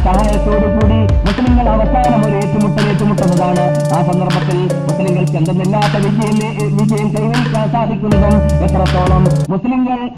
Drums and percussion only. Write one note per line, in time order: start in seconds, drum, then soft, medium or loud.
0.14 closed hi-hat medium
0.19 closed hi-hat medium
0.24 closed hi-hat medium
0.28 closed hi-hat soft
0.33 closed hi-hat medium
0.81 kick loud
1.09 kick loud
1.28 clap loud
1.38 cross-stick loud
1.47 kick loud
2.04 closed hi-hat medium
2.23 closed hi-hat medium
2.42 closed hi-hat medium
2.61 closed hi-hat medium
2.80 clap loud
2.80 closed hi-hat medium
2.90 cross-stick medium
2.99 closed hi-hat medium
3.18 closed hi-hat medium
3.23 closed hi-hat medium
3.28 closed hi-hat medium
3.32 closed hi-hat soft
3.37 closed hi-hat medium
3.56 closed hi-hat medium
3.75 closed hi-hat medium
3.80 closed hi-hat medium
3.85 closed hi-hat medium
3.89 closed hi-hat medium
3.94 closed hi-hat medium
4.13 closed hi-hat medium
4.32 clap loud
4.32 closed hi-hat medium
4.42 cross-stick loud
4.51 closed hi-hat medium
4.70 closed hi-hat medium
4.89 closed hi-hat medium
5.08 closed hi-hat medium
5.27 closed hi-hat medium
5.46 closed hi-hat medium
5.65 closed hi-hat medium
5.84 clap loud
5.84 closed hi-hat medium
5.94 cross-stick medium
6.03 closed hi-hat medium
6.22 closed hi-hat medium
6.27 closed hi-hat medium
6.32 closed hi-hat soft
6.36 closed hi-hat soft
6.41 closed hi-hat medium
6.60 closed hi-hat medium
6.79 closed hi-hat medium
6.89 closed hi-hat soft
6.97 closed hi-hat medium
7.17 closed hi-hat medium
7.36 clap loud
7.36 closed hi-hat medium
7.46 cross-stick medium
7.55 closed hi-hat medium
8.11 kick loud
8.11 closed hi-hat medium
8.31 closed hi-hat medium
8.49 closed hi-hat medium
8.68 closed hi-hat medium
8.88 clap loud
8.88 closed hi-hat medium
8.98 cross-stick medium
9.06 kick loud
9.06 closed hi-hat medium
9.26 closed hi-hat medium
9.31 closed hi-hat medium
9.36 closed hi-hat medium
9.40 closed hi-hat soft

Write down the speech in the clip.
സഹായത്തോടു കൂടി മുസ്ലിങ്ങൾ അവസാനം ഒരു ഏറ്റുമുട്ടൽ ഏറ്റുമുട്ടുന്നതാണ്. ആ സന്ദർഭത്തിൽ മുസ്ലിങ്ങൾക്ക് എന്തെന്നില്ലാത്ത വിജയം വിജയം കൈവരിക്കാൻ സാധിക്കുന്നതും എത്രത്തോളം മുസ്ലിങ്ങൾ